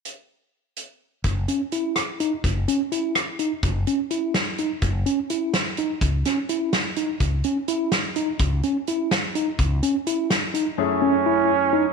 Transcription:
<<
  \new Staff \with { instrumentName = "Tine electric piano" } { \time 5/8 \key fis \dorian \tempo 4 = 126 r2 r8 | r8 cis'8 e'4 dis'8 | r8 cis'8 e'4 dis'8 | r8 cis'8 e'4 dis'8 |
r8 cis'8 e'4 dis'8 | r8 cis'8 e'4 dis'8 | r8 cis'8 e'4 dis'8 | r8 cis'8 e'4 dis'8 |
r8 cis'8 e'4 dis'8 | r8 cis'8 e'4 dis'8 | }
  \new Staff \with { instrumentName = "Flugelhorn" } { \time 5/8 \key fis \dorian r2 r8 | r2 r8 | r2 r8 | r2 r8 |
r2 r8 | r2 r8 | r2 r8 | r2 r8 |
r2 r8 | cis'2~ cis'8 | }
  \new Staff \with { instrumentName = "Grand piano" } { \time 5/8 \key fis \dorian r2 r8 | r2 r8 | r2 r8 | r2 r8 |
r2 r8 | r2 r8 | r2 r8 | r2 r8 |
r2 r8 | <fis, a cis' e' gis'>2~ <fis, a cis' e' gis'>8 | }
  \new Staff \with { instrumentName = "Fretless electric bass" } { \clef bass \time 5/8 \key fis \dorian r2 r8 | fis,,8 r2 | fis,,8 r2 | fis,,8 r2 |
fis,,8 r2 | cis,8 r2 | cis,8 r2 | cis,8 r2 |
cis,8 r2 | r2 r8 | }
  \new DrumStaff \with { instrumentName = "Drums" } \drummode { \time 5/8 hh4. hh4 | <hh bd>8 hh8 hh8 <hh ss>8 hh8 | <hh bd>8 hh8 hh8 <hh ss>8 hh8 | <hh bd>8 hh8 hh8 <hh sn>8 hh8 |
<hh bd>8 hh8 hh8 <hh sn>8 hh8 | <hh bd>8 <hh sn>8 hh8 <hh sn>8 hh8 | <hh bd>8 hh8 hh8 <hh sn>8 hh8 | <hh bd>8 hh8 hh8 <hh sn>8 hh8 |
<hh bd>8 hh8 hh8 <hh sn>8 hh8 | r4. r4 | }
>>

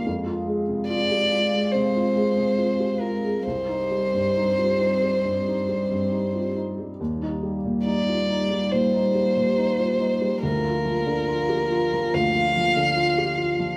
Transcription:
<<
  \new Staff \with { instrumentName = "Violin" } { \time 4/4 \key f \dorian \tempo 4 = 70 r4 d''4 c''4. bes'8 | c''2.~ c''8 r8 | r4 d''4 c''2 | bes'2 f''2 | }
  \new Staff \with { instrumentName = "Analog synth pad" } { \time 4/4 \key f \dorian <c' aes' f''>1 | <c' g' ees''>1 | <bes ees' g'>1 | <bes f' f''>1 | }
  \new Staff \with { instrumentName = "Felt piano" } { \time 4/4 \key f \dorian f,16 f'16 aes16 c16 f'16 g'16 f'16 aes16 c16 f'16 aes16 c16 f'16 g'16 f'16 aes16 | c,16 ees'16 g16 g,16 ees'16 f'16 ees'16 g16 g,16 ees'16 g16 g,16 ees'16 f'16 ees'16 g16 | ees,16 ees'16 g16 bes,16 ees'16 f'16 ees'16 g16 bes,16 ees'16 g16 bes,16 ees'16 f'16 ees'16 g16 | d,16 f'16 f16 d16 f'16 g'16 f'16 f16 d,16 f'16 f16 d16 f'16 g'16 f'16 f16 | }
  \new Staff \with { instrumentName = "Cello" } { \clef bass \time 4/4 \key f \dorian aes1 | g2.~ g8. r16 | g1 | f1 | }
>>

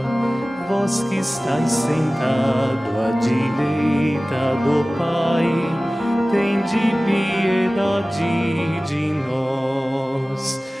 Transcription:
\new Staff \with { instrumentName = "Grand piano" } { \time 4/4 \key bes \minor \tempo 4 = 81 bes16 bes'16 des'16 f'16 bes16 bes'16 des'16 f'16 bes16 bes'16 des'16 f'16 bes16 bes'16 des'16 f'16 | bes16 bes'16 des'16 f'16 bes16 bes'16 des'16 f'16 bes16 bes'16 des'16 f'16 bes16 bes'16 des'16 f'16 | bes16 bes'16 des'16 f'16 bes16 bes'16 des'16 f'16 bes16 bes'16 des'16 f'16 bes16 bes'16 des'16 f'16 | }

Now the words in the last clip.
Vós que estáis sentado à direita do Pai, tende piedade de nós.